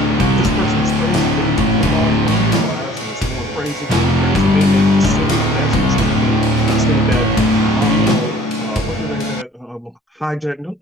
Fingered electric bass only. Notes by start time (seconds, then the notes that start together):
Already playing: D1
0.20 C2
0.45 D1
1.58 A1
1.83 D1
2.28 A1
3.91 F1
4.35 G1
5.04 D1
5.73 C2
5.98 D1
7.13 A1
7.37 D1
7.82 A1